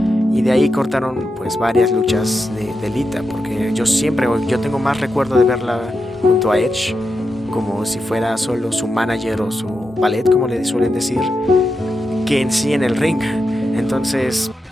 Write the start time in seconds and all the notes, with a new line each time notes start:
Already playing: A2 F#3 A3 C#4 F#4
0.55 F#4
1.16 G#4
1.45 A4
1.75 F#4
2.07 A2
2.37 A3
2.67 A4
2.98 C#4
3.28 A4
3.58 A3
3.88 C#4
4.18 A4
4.46 A2
5.35 F#4
5.66 E4
5.94 G#4
6.23 F#4
6.54 C#5
6.86 A2
7.19 C#4
7.48 A4
7.79 E4
8.10 A4
8.41 C#4
8.71 E4
9.03 A4
9.33 A2
9.65 A3
9.97 F#4
10.25 F#4
10.57 C#4
10.79 F#4
10.86 G#4
11.16 A4
11.48 F#4
11.78 A2
12.11 A3
12.42 A4
12.71 C#4
13.02 A4
13.32 A3
13.62 C#4
13.91 A4
14.20 A2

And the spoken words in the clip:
Y de ahí cortaron pues varias luchas de, de Lita, porque yo siempre, yo tengo más recuerdo de verla junto a Edge, como si fuera solo su manager o su ballet, como le suelen decir, que en sí en el ring. Entonces,